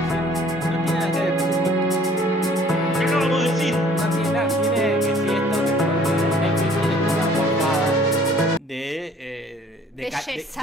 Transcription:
Already playing: E3 B3 D4 F#4 G#4, swell
0.10 E3 F#3, riser, shaker
0.36 shaker
0.44 C#4
0.49 shaker
0.61 E3, shaker
0.88 E3, shaker
1.01 shaker
1.13 C#4, shaker
1.39 C#4, shaker
1.52 shaker
1.65 F#3, shaker
1.91 shaker
1.97 A4
2.04 shaker
2.17 A4, shaker
2.43 C#4, shaker
2.56 shaker
2.69 E3, shaker
2.94 E3, shaker
3.08 shaker
3.21 E3, shaker
3.46 shaker
3.60 shaker
3.73 E3, shaker
3.98 E3, shaker
4.12 shaker
4.24 G#2 C#4, shaker
4.50 C#4, shaker
4.63 shaker
4.68 C#3
4.76 G#3, shaker
5.02 shaker
5.15 shaker
5.28 B4, shaker
5.44 G#3
5.53 C#4, shaker
5.66 shaker
5.79 E3, shaker
6.05 E3, shaker
6.10 E4
6.18 shaker
6.31 E3, shaker
6.58 shaker
6.70 shaker
6.83 E3, shaker
7.09 E3, shaker
7.22 shaker
7.35 C#4, shaker
7.61 C#4, shaker
7.74 shaker
7.87 C#4, shaker
8.12 shaker
8.25 shaker
8.37 A2 E3, shaker
8.48 E3

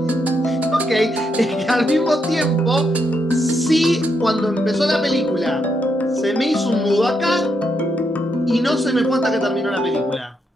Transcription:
Already playing: E4 B4
0.09 C4 A4, maracas
0.26 C4 G5, maracas
0.45 E5
0.62 E5, maracas
0.80 G4 F5, maracas
0.99 F5
1.16 G4 A5, maracas
1.33 C5 G5, maracas
1.52 D5
1.70 C4 G5, maracas
1.88 G4 C5, maracas
2.06 G5
2.23 E3 F5, maracas
2.41 E3 B4, maracas
2.59 G4
2.77 G4, maracas
2.95 B3 A4, maracas
3.13 A4
3.30 B3 C4, maracas
3.49 E4 B4, maracas
3.66 F3
3.84 E3 B4, maracas
4.02 B3 E4, maracas
4.20 B4
4.38 G3
4.57 G3 D5
4.74 G4
4.91 B4 E5
5.09 D4 C5
5.28 B4
5.46 C4 E5
5.64 C4 D5 G5
5.82 C5
6.00 C4
6.18 G4
6.36 G5
6.54 G3 E5
6.72 G3 D5
6.90 G4
7.08 B4 E5
7.26 D4 C5
7.45 B4
7.61 E3 E5
7.79 E4 F4 B4
7.98 E4
8.16 E3
8.33 B3
8.50 B4
8.69 C4 G4
8.87 C4
9.05 C5
9.23 E5 A5
9.41 G4 F5
9.77 G4 A5
9.95 C5 D5 G5
10.12 C5

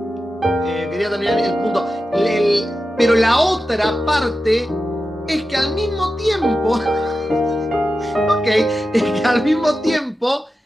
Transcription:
Already playing: F2 G3 G#3 F4
0.42 F2 A#4 G5
1.26 F3 A#3 D4 A#4 F5
2.12 F3 A#3 D4 F4 D5
2.98 D#2 D#4 C5
3.83 D#2 D#4 A#4
4.68 F3 G3 D#4
5.56 D#2
6.42 G3 A#3 D#4 A#4 G5
6.86 A#4 G5
7.30 D#3 A#3 D#4 A#4 F5
7.71 G#4 F5
8.15 G#2 G#4 D#5
8.57 D#4 C5
9.00 G#3 C4 D#4 G#4 D#5
9.86 G#3 C4 D#4

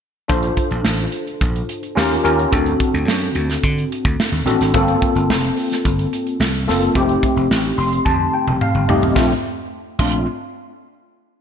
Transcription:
0.28 A#1 D4 F4 A4 C5, kick, closed hi-hat
0.43 closed hi-hat
0.57 kick, closed hi-hat
0.71 A#1, closed hi-hat
0.85 A1, snare
0.99 closed hi-hat
1.12 closed hi-hat
1.27 closed hi-hat
1.41 A#1, kick, closed hi-hat
1.56 closed hi-hat
1.69 closed hi-hat
1.83 closed hi-hat
1.95 D#2 C#4 F4 G4 A#4, snare
2.12 closed hi-hat
2.24 D#2 C#4 F4 G4 A#4, closed hi-hat
2.39 closed hi-hat
2.51 D2 C4 D4 F#4 A4, kick, closed hi-hat
2.66 closed hi-hat
2.80 kick, closed hi-hat
2.94 D2, closed hi-hat
3.08 F#2, snare
3.22 closed hi-hat
3.35 D2, closed hi-hat
3.50 snare, closed hi-hat
3.64 D3, kick, closed hi-hat
3.78 closed hi-hat
3.92 closed hi-hat
4.05 D2, kick, closed hi-hat
4.20 snare
4.32 D#2, closed hi-hat
4.46 A1 C4 D4 F#4 A4, closed hi-hat
4.60 G#1, snare, closed hi-hat
4.74 G1 A#3 C4 F4 A4, kick, closed hi-hat
4.88 closed hi-hat
5.02 kick, closed hi-hat
5.15 G1, closed hi-hat
5.29 F1, snare
5.44 closed hi-hat
5.57 open hi-hat
5.72 snare, closed hi-hat
5.85 G1, kick, closed hi-hat
5.99 closed hi-hat
6.13 closed hi-hat
6.27 closed hi-hat
6.40 C2, snare
6.55 closed hi-hat
6.67 F#1 A#3 C4 F4 A4, snare, open hi-hat
6.82 closed hi-hat
6.94 F1 A3 C4 D#4 G4, kick, closed hi-hat
7.09 closed hi-hat
7.23 kick, closed hi-hat
7.36 F1, closed hi-hat
7.51 A1, snare
7.65 closed hi-hat
7.78 F1 C6, open hi-hat
7.93 closed hi-hat
8.05 F2 A5, kick, high tom
8.34 G5
8.47 F1, mid tom
8.61 F5, mid tom
8.75 G1, mid tom
8.88 C2 A3 C4 D#4 G4 D#5, floor tom
9.02 B1, floor tom
9.15 A#1 A3 C4 D4 F4, kick, snare
9.99 A#1 A3 C4 D4 F4, kick, crash

